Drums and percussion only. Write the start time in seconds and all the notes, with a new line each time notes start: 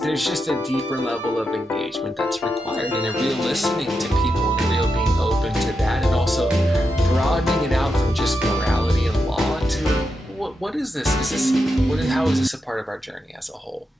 3.17 snare
3.28 snare
3.40 snare
3.52 snare
3.64 snare
3.88 snare
4.00 snare
4.12 kick, closed hi-hat
4.36 closed hi-hat
4.59 finger snap, snare, closed hi-hat
4.82 kick, closed hi-hat
5.06 kick, closed hi-hat
5.31 kick, closed hi-hat
5.54 finger snap, snare, closed hi-hat
5.79 kick, snare, closed hi-hat
6.03 kick, closed hi-hat
6.27 closed hi-hat
6.51 finger snap, snare, closed hi-hat
6.74 kick, closed hi-hat
6.98 kick, closed hi-hat
7.13 snare
7.23 kick, closed hi-hat
7.46 finger snap, snare, closed hi-hat
7.71 kick, snare, closed hi-hat
7.84 snare
7.95 kick, closed hi-hat
8.19 closed hi-hat
8.42 finger snap, snare, closed hi-hat
8.66 kick, closed hi-hat
8.90 kick, closed hi-hat
9.04 snare
9.15 kick, closed hi-hat
9.38 finger snap, snare, closed hi-hat
9.62 kick, snare, open hi-hat
9.75 snare
9.86 kick, snare, crash
11.06 kick, snare, crash
11.31 snare
11.54 snare
11.66 snare
11.77 kick, crash
11.90 closed hi-hat
12.02 closed hi-hat
12.26 snare, closed hi-hat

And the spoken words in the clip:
there's just a deeper level of engagement that's required and a real listening to people and a real being open to that and also broadening it out from just morality and law to what what is this? Is this what how is this a part of our journey as a whole?